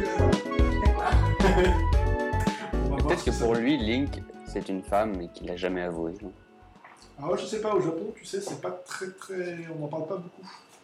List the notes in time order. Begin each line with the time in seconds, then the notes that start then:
Already playing: A5
0.05 E4 B4 C#5, closed hi-hat
0.15 F#1 B3 C#4 E4 G#4 C#5 E5 G#5, closed hi-hat
0.19 E4 B4
0.32 B5, muted clean electric guitar stroke, snare, clap
0.45 B3 C#4 E4 G#4 B4 C#5 E5, closed hi-hat
0.51 C#6
0.59 E1 E4 B4 C#5, kick, open hi-hat
0.69 B5, muted clean electric guitar stroke, closed hi-hat
0.85 G#5, muted clean electric guitar stroke, kick, closed hi-hat
0.99 muted clean electric guitar stroke, closed hi-hat
1.05 A5
1.12 G#1 E4 B4 C#5, kick, closed hi-hat
1.23 E4 B4 C#5 B5, closed hi-hat
1.39 G#1 G#5, muted clean electric guitar stroke, snare, clap
1.52 E4 B4 C#5, closed hi-hat
1.58 A5
1.66 E1 E4 B4 C#5, kick, open hi-hat
1.76 B5, muted clean electric guitar stroke, closed hi-hat
1.92 F#1 F#4 A4 D5 A5, kick, closed hi-hat
2.06 B3 D4 F#4 A4 D5, muted clean electric guitar stroke, closed hi-hat
2.19 F#4 A4 D5, closed hi-hat
2.32 F#1 F#4 A4 E5, closed hi-hat
2.46 muted clean electric guitar stroke, snare, clap
2.59 F#4 A4 E5 G#5, closed hi-hat
2.73 A1 B3 D4 F#4 A4 D5, open hi-hat
2.86 muted clean electric guitar stroke, closed hi-hat
2.99 muted clean electric guitar stroke, kick, closed hi-hat
3.13 F#4 A4 D5, closed hi-hat
3.26 B1 F#4 A4 D5 G#5, kick, closed hi-hat
3.40 muted clean electric guitar stroke, closed hi-hat
3.54 G#5, snare, clap
3.67 F#4 A4 D5, closed hi-hat
3.73 A5
3.79 F#1 A3 E4 F#4 G#4 C#5, kick, open hi-hat
3.91 G#5, muted clean electric guitar stroke, closed hi-hat
4.07 A3 E4 G#4 F#5, kick, closed hi-hat
4.20 muted clean electric guitar stroke, closed hi-hat
4.34 A3 E4 G#4 F#5, closed hi-hat
4.47 F#1 A3 E4 F#4 G#4 A4 C#5, closed hi-hat
4.54 A5
4.61 muted clean electric guitar stroke, snare, clap
4.71 A3 E4 F#4 G#4 A4 C#5 G#5, closed hi-hat
4.87 F#1 A3 E4 G#4 F#5, kick, open hi-hat
5.01 muted clean electric guitar stroke, closed hi-hat
5.14 E5, muted clean electric guitar stroke, kick, closed hi-hat
5.27 A3 E4 G#4, closed hi-hat
5.41 E1 A3 E4 G#4, kick, closed hi-hat
5.54 muted clean electric guitar stroke, closed hi-hat
5.67 A1, muted clean electric guitar stroke, snare, clap
5.81 A3 E4 G#4, closed hi-hat
5.94 E1 A3 E4 G#4, kick, open hi-hat
6.08 muted clean electric guitar stroke, closed hi-hat
6.21 F#1 A3 E4 G#4 C#5 F#5, kick, closed hi-hat
6.35 A3 E4 F#4 G#4 C#5, muted clean electric guitar stroke, closed hi-hat
6.48 A3 E4 G#4, closed hi-hat
6.61 F#1 A3 E4 A4, closed hi-hat
6.75 snare, clap
6.88 A3 E4 A4, closed hi-hat
7.01 F#1 A3 E4 F#4 G#4 C#5 F#5, open hi-hat
7.15 muted clean electric guitar stroke, closed hi-hat
7.28 kick, closed hi-hat
7.42 A3 E4 G#4, closed hi-hat
7.55 C#2 A3 E4 G#4, kick, closed hi-hat
7.68 muted clean electric guitar stroke, closed hi-hat
7.82 F#2, muted clean electric guitar stroke, snare, clap
7.95 C#2, muted clean electric guitar stroke, closed hi-hat
8.08 A3 E4 G#4, kick, open hi-hat
8.22 E1, muted clean electric guitar stroke, closed hi-hat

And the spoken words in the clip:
Voilà. D'accord. Peut-être que ça pour lui, Link, c'est une femme mais qu'il l'a jamais avoué. Alors, je sais pas, au Japon, tu sais, c'est pas très très. On n'en parle pas beaucoup.